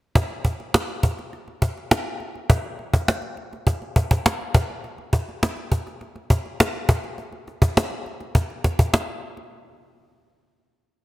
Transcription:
0.15 cajon bass loud
0.30 cajon slap soft
0.45 cajon bass medium
0.60 cajon slap soft
0.74 cajon slap loud
0.88 cajon slap soft
1.03 cajon bass medium
1.18 cajon slap soft
1.33 cajon slap medium
1.48 cajon slap soft
1.62 cajon bass medium
1.77 cajon slap soft
1.91 cajon slap loud
2.07 cajon slap soft
2.20 cajon slap soft
2.35 cajon slap soft
2.50 cajon bass loud
2.64 cajon slap soft
2.79 cajon slap soft
2.94 cajon bass medium
2.94 cajon slap soft
3.08 cajon slap medium
3.22 cajon slap soft
3.37 cajon slap soft
3.53 cajon slap soft
3.67 cajon bass medium
3.67 cajon slap soft
3.82 cajon slap soft
3.96 cajon bass medium
4.11 cajon bass medium
4.26 cajon slap loud
4.41 cajon slap soft
4.54 cajon bass loud
4.70 cajon slap soft
4.84 cajon slap soft
4.98 cajon slap soft
5.13 cajon bass medium
5.29 cajon slap soft
5.43 cajon slap medium
5.57 cajon slap soft
5.72 cajon bass medium
5.87 cajon slap soft
6.01 cajon slap medium
6.16 cajon slap soft
6.30 cajon bass medium
6.46 cajon slap soft
6.60 cajon slap loud
6.75 cajon slap soft
6.89 cajon bass medium
7.04 cajon slap soft
7.18 cajon slap soft
7.32 cajon slap soft
7.47 cajon slap soft
7.62 cajon bass medium
7.62 cajon slap soft
7.77 cajon slap loud
7.91 cajon slap soft
8.06 cajon slap soft
8.20 cajon slap soft
8.35 cajon bass medium
8.35 cajon slap soft
8.50 cajon slap soft
8.64 cajon bass medium
8.64 cajon slap soft
8.79 cajon bass medium
8.94 cajon slap medium
9.08 cajon slap soft
9.37 cajon slap soft

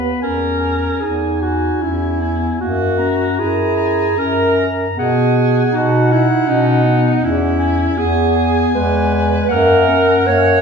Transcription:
0.00 0.14 D#2 soft
0.00 0.25 B3 soft
0.00 0.22 B4 medium
0.00 0.21 B5 soft
0.22 0.92 E2 soft
0.22 1.04 C#4 medium
0.22 1.02 A#4 medium
0.22 0.59 G#5 soft
0.60 1.39 G#5 soft
1.00 1.72 E2 medium
1.00 1.83 D#4 soft
1.00 1.43 G#4 medium
1.41 1.83 F#4 medium
1.41 2.19 G#5 soft
1.81 2.51 E2 medium
1.81 2.22 C#4 soft
1.81 2.60 E4 medium
2.21 2.60 B3 soft
2.21 2.60 G#5 soft
2.60 3.29 F#2 medium
2.60 3.00 A#3 medium
2.60 3.40 F#4 medium
2.98 3.40 C#4 soft
2.98 3.76 A#5 soft
3.39 4.08 F#2 medium
3.39 4.16 E4 medium
3.39 4.20 G#4 medium
3.77 4.55 A#5 soft
4.17 4.87 F#2 medium
4.17 4.68 C#4 medium
4.17 4.69 A#4 medium
4.58 4.96 A#5 soft
4.96 5.64 B2 medium
4.96 5.68 B3 medium
4.96 5.77 G#4 medium
4.96 5.35 F#5 soft
5.37 6.09 F#5 soft
5.72 6.31 B2 medium
5.72 6.49 D#4 medium
5.72 6.14 F#4 medium
6.12 6.50 E4 medium
6.12 6.84 F#5 medium
6.47 7.13 B2 medium
6.47 6.85 C#4 medium
6.47 7.26 D#4 medium
6.83 7.24 B3 medium
6.83 7.22 F#5 medium
7.22 7.89 E2 medium
7.22 7.99 C#4 medium
7.22 7.99 E4 medium
7.59 8.34 G#5 medium
7.97 8.66 E2 medium
7.97 8.77 B3 medium
7.97 8.74 G#4 medium
8.36 9.11 G#5 medium
8.75 9.41 E2 medium
8.75 9.50 G#3 medium
8.75 9.53 B4 medium
9.14 9.48 G#5 medium
9.48 10.17 F#2 medium
9.48 9.90 A#3 medium
9.48 10.28 A#4 medium
9.48 9.86 F#5 medium
9.89 10.27 C#4 medium
9.89 10.62 F#5 medium
10.26 10.62 F#2 medium
10.26 10.62 A#3 medium
10.26 10.62 C#5 loud

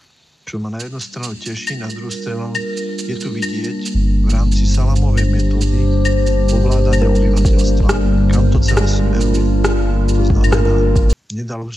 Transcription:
0.44 11.13 G3 medium
0.79 11.13 A#3 medium
0.79 shaker medium
0.88 5.17 F4 medium
1.01 11.13 D4 medium
1.01 shaker soft
1.23 shaker medium
1.46 shaker soft
1.54 4.37 A#4 medium
1.67 claves soft
1.67 shaker soft
1.90 shaker soft
2.11 shaker medium
2.55 claves medium
2.55 shaker medium
2.77 shaker soft
2.98 shaker medium
3.20 shaker soft
3.42 claves soft
3.42 shaker medium
3.64 shaker soft
3.86 shaker medium
3.94 7.43 G1 medium
4.23 8.59 C5 medium
4.30 shaker medium
4.52 shaker soft
4.74 shaker medium
4.96 shaker soft
5.02 8.75 G4 medium
5.17 claves soft
5.17 shaker medium
5.39 shaker soft
5.61 shaker medium
6.05 claves medium
6.05 shaker medium
6.27 shaker soft
6.49 shaker medium
6.71 shaker soft
6.93 claves soft
6.93 shaker medium
7.02 7.13 A#4 medium
7.15 shaker soft
7.37 shaker medium
7.45 11.13 G1 medium
7.45 kick loud
7.45 shaker medium
7.59 shaker medium
7.74 11.13 A#4 medium
7.80 kick medium
7.89 cross-stick loud
7.89 shaker medium
8.33 shaker medium
8.53 11.13 F4 medium
8.53 kick medium
8.68 claves medium
8.68 shaker medium
8.77 cross-stick loud
8.77 shaker medium
9.21 shaker medium
9.35 shaker medium
9.64 cross-stick loud
9.64 shaker medium
10.09 shaker medium
10.30 kick loud
10.44 claves soft
10.44 shaker medium
10.52 10.63 A#4 medium
10.52 cross-stick loud
10.52 shaker medium
10.65 10.96 A#4 medium
10.96 kick loud
10.96 shaker medium
11.10 shaker medium

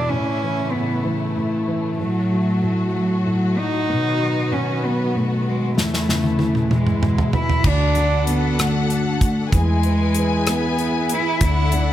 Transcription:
0.00 0.13 E2 soft
0.00 0.13 B2 soft
0.00 0.13 E3 soft
0.00 1.95 E3 medium
0.00 0.11 D4 medium
0.00 1.95 E4 medium
0.09 0.73 A2 soft
0.09 1.97 C#3 medium
0.09 3.83 A3 soft
0.09 0.72 C#4 medium
0.44 1.03 E3 soft
0.71 1.35 A2 soft
0.71 1.05 B3 medium
1.04 1.66 E3 soft
1.04 1.67 A3 medium
1.37 1.97 A2 soft
1.68 1.98 E3 soft
1.98 3.85 A2 medium
1.98 2.61 A2 soft
1.98 5.72 F#3 medium
1.98 2.89 F#3 medium
1.98 5.72 F#4 medium
2.31 2.93 F#3 soft
2.62 3.24 A2 soft
2.95 3.55 F#3 soft
2.95 3.60 F#3 medium
3.26 3.86 A2 soft
3.57 3.87 F#3 soft
3.57 4.54 D#4 medium
3.88 4.50 B2 soft
3.88 5.75 D#3 medium
3.88 5.75 B3 medium
4.20 4.82 F#3 soft
4.51 5.13 B2 soft
4.51 4.87 C#4 medium
4.84 5.44 F#3 soft
4.84 5.19 B3 medium
5.15 5.75 B2 soft
5.15 5.51 A3 medium
5.45 5.76 F#3 soft
5.49 5.78 G#3 medium
5.76 6.70 E2 medium
5.76 6.68 E2 soft
5.76 6.69 C#3 medium
5.76 7.63 E3 medium
5.76 6.70 A3 medium
5.76 6.76 A3 medium
5.76 6.69 E4 medium
5.76 snare soft
5.94 snare soft
6.08 6.69 C#3 soft
6.08 snare soft
6.24 high tom soft
6.39 6.70 E3 soft
6.39 high tom medium
6.55 mid tom soft
6.70 7.62 E2 soft
6.70 7.63 B2 medium
6.70 7.64 G#3 soft
6.70 7.64 E4 medium
6.70 mid tom medium
6.75 7.35 G#3 medium
6.87 mid tom soft
7.02 7.63 B2 soft
7.02 mid tom medium
7.18 floor tom medium
7.33 7.64 E3 soft
7.33 7.69 E4 medium
7.33 floor tom medium
7.50 floor tom medium
7.64 9.49 D2 medium
7.64 7.95 D3 soft
7.64 9.51 D4 medium
7.64 8.28 D4 medium
7.64 9.51 F#4 medium
7.64 9.51 A4 medium
7.64 9.51 F#5 medium
7.64 kick medium
7.64 crash medium
7.95 8.28 D3 soft
7.95 closed hi-hat soft
8.27 8.58 D3 soft
8.27 8.60 B3 medium
8.27 closed hi-hat medium
8.59 9.51 D3 soft
8.59 9.20 A3 medium
8.59 cross-stick medium
8.59 closed hi-hat medium
8.90 closed hi-hat soft
9.21 9.50 A3 medium
9.21 kick medium
9.21 closed hi-hat medium
9.52 11.37 E2 medium
9.52 9.84 E3 medium
9.52 10.51 G#3 medium
9.52 11.92 E4 medium
9.52 11.40 G#4 medium
9.52 11.39 B4 medium
9.52 11.39 G#5 medium
9.52 kick medium
9.52 closed hi-hat medium
9.83 10.16 E3 soft
9.83 closed hi-hat soft
10.15 10.47 E3 soft
10.15 closed hi-hat medium
10.47 11.39 E3 soft
10.47 11.15 B3 medium
10.47 cross-stick medium
10.47 closed hi-hat medium
10.79 closed hi-hat soft
11.09 closed hi-hat medium
11.14 11.43 E4 medium
11.39 11.92 D2 medium
11.39 11.72 D3 medium
11.39 11.92 A4 medium
11.39 11.92 D5 medium
11.39 11.92 F#5 medium
11.39 kick medium
11.39 closed hi-hat medium
11.43 11.92 E4 medium
11.72 11.92 D3 soft
11.72 closed hi-hat soft

